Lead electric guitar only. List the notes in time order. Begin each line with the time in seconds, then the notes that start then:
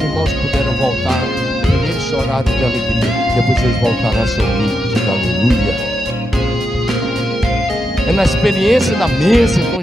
0.00 D#5
0.27 C#5
1.10 C5
1.64 A#4
2.47 C#5
3.02 F5
3.57 D#5
3.86 C#5
4.13 C5
4.41 A#4
4.96 C#5
5.51 C#5
6.33 G#4
6.88 A#4
7.43 F5
7.70 D#5
7.99 C#5
8.81 C5
9.34 A#4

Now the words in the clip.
irmãos puderam voltar, primeiro choraram de alegria, depois eles voltaram a sorrir. Diga aleluia é na experiência da mesa com